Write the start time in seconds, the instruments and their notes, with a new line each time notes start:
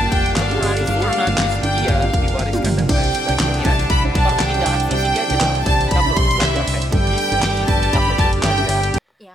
Already playing: upright piano G2 G4, french horn section D3 D4, tonewheel organ D3 G3 A#3 F4, violin section A5
0.00 upright piano A#3 D4 F4 G4
0.12 fingered electric bass F1, violin section G5, kick, ride
0.26 ride
0.36 fingered electric bass G1, violin section F5, snare, clap, ride
0.51 upright piano A#3 D4 F4 G4, ride
0.62 fingered electric bass G1, open hi-hat, ride
0.77 ride
0.87 fingered electric bass G1, upright piano G2 A#3 D4 F4 G4, tonewheel organ F4, violin section F5, ride
1.02 ride
1.13 ride
1.27 fingered electric bass G1, upright piano A#3 D4 F4 G4, ride
1.38 fingered electric bass G1, snare, clap, ride
1.52 ride
1.62 fingered electric bass G1, upright piano A#3 D4 F4 G4, violin section G5, ride
1.77 snare, ride
1.88 fingered electric bass G1, violin section F5, kick, ride
2.02 upright piano A#3 D4 F4 G4, ride
2.14 fingered electric bass F1, kick, ride
2.28 ride
2.39 fingered electric bass G1, snare, ride
2.52 upright piano A#3 D4 F4 G4, high tom, ride
2.64 fingered electric bass G1, mid tom, open hi-hat, ride
2.78 floor tom, ride
2.89 fingered electric bass C2, upright piano C3 D4 E4 G4 C5 D5, french horn section D3 D4, tonewheel organ D3 G3 C4 E4, violin section G5, kick, crash, ride
3.04 ride
3.15 ride
3.28 fingered electric bass C2, upright piano D4 E4 G4 C5 D5, ride
3.39 fingered electric bass C2, snare, clap, ride
3.54 ride
3.65 fingered electric bass C2, upright piano D4 E4 G4 C5 E5, violin section A5, kick, ride
3.79 snare, ride
3.90 fingered electric bass C2, violin section B5, kick, ride
4.04 upright piano D4 E4 G4 C5 D5
4.15 fingered electric bass B1, violin section A5, kick, ride
4.29 ride
4.40 fingered electric bass C2, violin section G5, snare, clap, ride
4.54 upright piano D4 E4 G4 C5 D5, ride
4.66 fingered electric bass C2, open hi-hat, ride
4.80 ride
4.91 fingered electric bass C2, upright piano C3 D4 E4 G4 C5 D5, violin section G5, ride
5.05 ride
5.16 ride
5.29 fingered electric bass C2, upright piano D4 E4 G4 C5 D5, ride
5.41 fingered electric bass C2, snare, clap, ride
5.55 ride
5.65 fingered electric bass C2, upright piano D4 E4 G4 C5 D5, violin section A5, kick, ride
5.80 snare, ride
5.91 fingered electric bass C2, violin section B5, kick, ride
6.05 upright piano D4 E4 G4 C5 E5
6.16 fingered electric bass B1, violin section C6, kick, ride
6.31 ride
6.41 fingered electric bass C2, french horn section E3 E4, violin section E5, snare, clap, ride
6.55 upright piano D4 E4 G4 C5 E5, ride
6.67 fingered electric bass C2, open hi-hat, ride
6.82 ride
6.92 fingered electric bass G1, upright piano G2 D4 G4 A4 B4 D5, french horn section G3 G4, tonewheel organ A3 B3 G4, violin section G5, kick, ride
7.07 ride
7.18 ride
7.31 fingered electric bass G1, upright piano D4 G4 A4 B4 D5, ride
7.43 fingered electric bass G1, snare, clap, ride
7.57 ride
7.67 fingered electric bass G1, upright piano D4 G4 A4 B4 D5, violin section A5, kick, ride
7.82 snare, ride
7.93 fingered electric bass G1, violin section B5, kick, ride
8.07 upright piano D4 G4 A4 B4 D5
8.18 fingered electric bass F#1, violin section A5, kick, ride
8.33 ride
8.43 fingered electric bass G1, violin section G5, snare, clap, ride
8.57 upright piano D4 G4 A4 B4 E5, ride
8.69 fingered electric bass G1, open hi-hat, ride
8.83 ride
8.93 fingered electric bass G1, upright piano G2 D4 G4 A4 B4 D5, ride